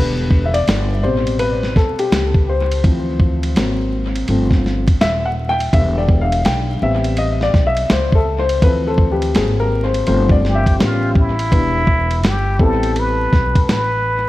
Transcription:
Already playing: upright bass E1, grand piano D3 G3 B3 B4
0.31 kick
0.45 grand piano E5
0.54 grand piano D5, ride
0.67 upright bass G1, snare, hi-hat pedal, ride
1.03 upright bass A1, grand piano B2 C3 G3 C5
1.27 ride
1.39 grand piano B4, ride
1.63 snare
1.76 grand piano A4, kick, snare
1.99 grand piano G4, ride
2.12 upright bass C#2, snare, hi-hat pedal, ride
2.34 kick
2.49 grand piano C5
2.71 ride
2.84 upright bass D2, grand piano E3 F3 C4, kick, ride
3.20 kick
3.43 ride
3.56 upright bass G#1, grand piano F#3 A#3 C4, snare, hi-hat pedal, ride
4.15 ride
4.28 upright bass G1, grand piano F3 A3 C4, ride
4.51 kick, snare
4.66 snare
4.88 kick, ride
5.01 upright bass D#1, grand piano E5, snare, hi-hat pedal, ride
5.25 grand piano F#5
5.49 grand piano G5
5.60 ride
5.73 upright bass E1, grand piano D3 G3 B3 E5, kick, ride
5.98 grand piano D5
6.09 kick
6.21 grand piano F5
6.32 ride
6.45 upright bass B1, grand piano G5, snare, hi-hat pedal, ride
6.82 upright bass A1, grand piano G3 B3 C4 E5
7.04 ride
7.17 grand piano D#5, ride
7.41 grand piano D5, snare
7.54 upright bass B1, kick, snare
7.67 grand piano E5
7.77 ride
7.90 upright bass C#2, grand piano C5, snare, hi-hat pedal, ride
8.12 grand piano A4, kick
8.39 grand piano C5
8.49 ride
8.62 upright bass D2, grand piano E3 F3 C4 B4, kick, ride
8.87 grand piano A4
8.98 kick
9.12 grand piano G4
9.22 ride
9.35 upright bass G#1, grand piano F#3 A#3 C4 G#4, snare, hi-hat pedal, ride
9.60 grand piano A#4
9.84 grand piano C5
9.94 ride
10.07 upright bass G1, grand piano F3 A3 C4 C5, ride
10.29 grand piano D5, kick
10.45 muted trumpet G4, snare
10.55 grand piano E5
10.66 kick, ride
10.79 upright bass A1, grand piano G3 B3 C#4, muted trumpet F4, snare, hi-hat pedal, ride
11.15 muted trumpet E4, kick
11.39 ride
11.51 upright bass E1, grand piano G3 B3 D4 E4 B4, kick, ride
11.87 kick
12.11 ride
12.23 upright bass G1, snare, hi-hat pedal, ride
12.28 muted trumpet G4
12.59 upright bass A1, grand piano G3 B3 C4 E4 A4, muted trumpet A4, kick
12.83 ride
12.96 muted trumpet B4, ride
13.33 upright bass B1, kick, snare
13.55 kick, ride
13.69 upright bass A1, muted trumpet B4, snare, hi-hat pedal, ride

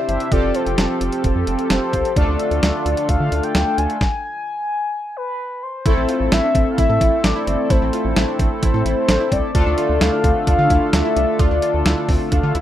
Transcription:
Already playing: analog synth pad C3 C4 D4 E4, analog polysynth D4 E4 G4 C5
0.09 analog synth bass G1, soft synth lead E5, closed hi-hat
0.20 closed hi-hat
0.32 analog synth bass F1, analog synth pad F3 G4 A4, analog polysynth C4 F4 G4 A4, soft synth lead D5, kick, closed hi-hat
0.43 analog synth bass F1
0.55 soft synth lead C5, closed hi-hat
0.66 analog synth bass F1, closed hi-hat
0.78 analog synth bass F1, snare, closed hi-hat
1.01 analog synth bass F1, closed hi-hat
1.12 closed hi-hat
1.24 analog synth bass F1, kick, closed hi-hat
1.36 analog synth bass F2
1.47 analog synth bass F1, closed hi-hat
1.59 closed hi-hat
1.70 analog synth bass F1, soft synth lead C5, snare, closed hi-hat
1.93 analog synth bass C2, kick, closed hi-hat
2.05 closed hi-hat
2.16 analog synth bass D2, analog synth pad D3 D4 F4, analog polysynth A3 D4 F4 A4, soft synth lead D5, kick, closed hi-hat
2.28 analog synth bass D2
2.39 closed hi-hat
2.51 analog synth bass D2, closed hi-hat
2.63 analog synth bass D2, snare, closed hi-hat
2.86 analog synth bass D2, closed hi-hat
2.97 closed hi-hat
3.09 analog synth bass D2, soft synth lead F5, kick, closed hi-hat
3.20 analog synth bass D3
3.32 analog synth bass D2, closed hi-hat
3.43 soft synth lead G5, closed hi-hat
3.55 analog synth bass D2, snare, closed hi-hat
3.78 analog synth bass D2, soft synth lead G#5, closed hi-hat
3.90 closed hi-hat
4.01 kick, snare
5.17 soft synth lead B4
5.63 soft synth lead C5
5.85 analog synth bass A1, analog polysynth A3 C4 E4 A4, analog synth pad A3 C4 E4, synth pluck E4, kick, closed hi-hat
5.97 analog synth bass A1, synth pluck C4
6.09 synth pluck F4, closed hi-hat
6.20 analog synth bass A1
6.32 analog synth bass A1, synth pluck E4, soft synth lead E5, snare, closed hi-hat
6.43 synth pluck D4
6.55 analog synth bass A1, synth pluck C4, kick, closed hi-hat
6.71 soft synth lead F5
6.78 analog synth bass A1, synth pluck E4, soft synth lead E5, kick, closed hi-hat
6.89 analog synth bass A2, synth pluck A4
7.01 analog synth bass A1, synth pluck E4, kick, closed hi-hat
7.24 analog synth bass A1, synth pluck D4, soft synth lead D5, snare, closed hi-hat
7.36 synth pluck E4
7.47 analog synth bass G1, synth pluck C4, closed hi-hat
7.70 analog synth bass A1, synth pluck E4, soft synth lead C5, kick, closed hi-hat
7.82 analog synth bass A1, synth pluck C4
7.93 synth pluck F4, closed hi-hat
8.05 analog synth bass A1
8.16 analog synth bass A1, synth pluck E4, snare, closed hi-hat
8.28 synth pluck D4
8.39 analog synth bass A1, synth pluck C4, kick, closed hi-hat
8.63 analog synth bass A1, synth pluck E4, soft synth lead C5, kick, closed hi-hat
8.74 analog synth bass A2, synth pluck A4
8.85 analog synth bass A1, synth pluck E4, soft synth lead C5, closed hi-hat
9.09 analog synth bass A1, synth pluck D4, snare, closed hi-hat
9.20 synth pluck E4
9.32 analog synth bass C2, synth pluck C4, soft synth lead D5, kick, closed hi-hat
9.55 analog synth bass D2, analog synth pad D3 D4 F4 A4, analog polysynth A3 D4 F4 A4, synth pluck F4, kick, closed hi-hat
9.66 analog synth bass D2, synth pluck D4
9.78 synth pluck F4, closed hi-hat
9.89 analog synth bass D2
10.01 analog synth bass D2, synth pluck E4, soft synth lead F5, snare, closed hi-hat
10.13 synth pluck D4
10.24 analog synth bass D2, synth pluck C4, kick, closed hi-hat
10.47 analog synth bass D2, synth pluck D4, soft synth lead F5, kick, closed hi-hat
10.59 analog synth bass D3, synth pluck F4
10.70 analog synth bass D2, synth pluck E4, kick, closed hi-hat
10.93 analog synth bass D2, synth pluck D4, soft synth lead E5, snare, closed hi-hat
11.05 synth pluck E4
11.16 analog synth bass C2, synth pluck D4, closed hi-hat
11.39 analog synth bass D2, synth pluck F4, soft synth lead D5, kick, closed hi-hat
11.51 analog synth bass D2, synth pluck D4
11.62 synth pluck F4, closed hi-hat
11.74 analog synth bass D2
11.86 analog synth bass D2, synth pluck E4, snare, closed hi-hat
11.97 synth pluck D4
12.09 analog synth bass D2, synth pluck C4, kick, open hi-hat
12.32 analog synth bass D2, synth pluck D4, soft synth lead F5, kick, closed hi-hat
12.43 analog synth bass D3, synth pluck F4
12.55 analog synth bass D2, synth pluck E4, soft synth lead F5, closed hi-hat

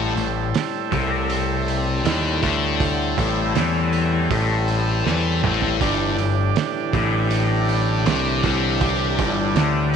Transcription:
Already playing: picked electric bass A1, distorted electric guitar A2, harmonium A2 G3, transistor combo organ A3 C4 G4 A4 E5
0.15 picked electric bass A1, distorted electric guitar A2, open hi-hat
0.54 snare, open hi-hat
0.92 picked electric bass C2, distorted electric guitar C3, kick, open hi-hat
1.30 open hi-hat
1.68 open hi-hat
2.05 picked electric bass D#2, distorted electric guitar D#3, snare, open hi-hat
2.43 picked electric bass D2, distorted electric guitar D3, kick, open hi-hat
2.80 kick, open hi-hat
3.18 picked electric bass A1, distorted electric guitar A2, kick, open hi-hat
3.55 picked electric bass E2, distorted electric guitar E3, snare, open hi-hat
3.93 open hi-hat
4.30 picked electric bass A1, distorted electric guitar A2, kick, open hi-hat
4.68 open hi-hat
5.06 picked electric bass E2, distorted electric guitar E3, snare
5.43 picked electric bass A1, distorted electric guitar A2, mid tom
5.62 floor tom
5.80 picked electric bass G1, distorted electric guitar G2, harmonium A2 E3, transistor combo organ D3 G3 D4 D5, kick, open hi-hat
6.18 picked electric bass G1, distorted electric guitar G2, open hi-hat
6.56 snare, open hi-hat
6.93 picked electric bass A1, distorted electric guitar A2, kick, open hi-hat
7.31 open hi-hat
7.69 open hi-hat
8.06 picked electric bass C2, distorted electric guitar C3, snare, open hi-hat
8.44 picked electric bass C2, distorted electric guitar C3, kick, open hi-hat
8.81 kick, open hi-hat
9.19 picked electric bass G1, distorted electric guitar G2, kick, open hi-hat
9.55 picked electric bass D2, distorted electric guitar D3, snare, open hi-hat

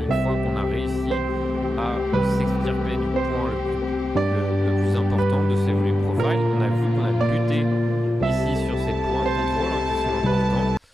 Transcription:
Already playing: felt piano D4 A4, grand piano D5
0.09 tine electric piano C2, string section E3 A3 C4 G4, felt piano C4, grand piano E5
0.27 felt piano G4
0.44 felt piano C4
0.61 felt piano G4
0.77 felt piano C4
0.93 felt piano G4
1.10 felt piano C4, grand piano C5
1.27 felt piano G4
1.44 felt piano C4
1.61 felt piano G4
1.78 felt piano C4
1.95 felt piano G4
2.12 tine electric piano C2, felt piano G3, grand piano B4
2.29 felt piano G4
2.46 felt piano C4
2.63 felt piano G4
2.80 felt piano C4
2.96 felt piano G4
3.14 felt piano C4, grand piano C5
3.30 felt piano G4
3.48 felt piano C4
3.64 felt piano G4
3.82 felt piano C4
3.98 felt piano G4
4.15 tine electric piano G2, string section D3 G3 B3, felt piano G3, grand piano D5
4.31 felt piano D4
4.48 felt piano G4
4.65 felt piano D4
4.82 felt piano G4
4.98 felt piano D4
5.15 felt piano G3, grand piano B4
5.33 felt piano D4
5.49 felt piano G4
5.66 felt piano D4
5.84 felt piano G4
6.01 felt piano D4
6.18 tine electric piano A#2, string section F3 A#3 F4, felt piano A#3, grand piano A#4
6.35 felt piano F4
6.52 felt piano A#3
6.69 felt piano F4
6.86 felt piano A#3
7.02 felt piano F4
7.20 felt piano A#3, grand piano D5
7.37 felt piano F4
7.54 felt piano A#3
7.71 felt piano F4
7.88 felt piano A#3
8.06 felt piano F4
8.20 tine electric piano C2, string section C3 G3 A3 E4, felt piano C4, grand piano E5, violin section A5
8.38 felt piano G4
8.55 felt piano A4
8.71 felt piano G4
8.88 felt piano A4
9.05 felt piano G4
9.22 felt piano C4, grand piano C5
9.38 felt piano G4
9.55 felt piano A4
9.72 felt piano G4
9.89 felt piano A4
10.07 felt piano G4
10.24 tine electric piano C2, felt piano G3, grand piano B4
10.41 felt piano G4
10.59 felt piano A4

